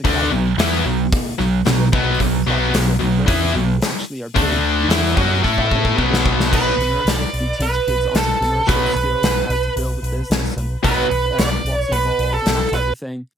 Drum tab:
CC |----------------|----------------|----------------|x---------------|
HH |o---o---o---o---|o---o---o---o---|o---o-----------|--o-o-o-o-o-o-o-|
SD |----o-----o-o---|----o-------o---|----o--------o-o|----o-------o-o-|
BD |o-------o-----o-|o-------o-------|o-----o-ooooo-o-|o---------------|

CC |----------------|----------------|
HH |o-o-o-o-o-o-o-o-|o-o-o-o-o-o-o-o-|
SD |----o-------o---|----o-------o-o-|
BD |o---------------|o---------------|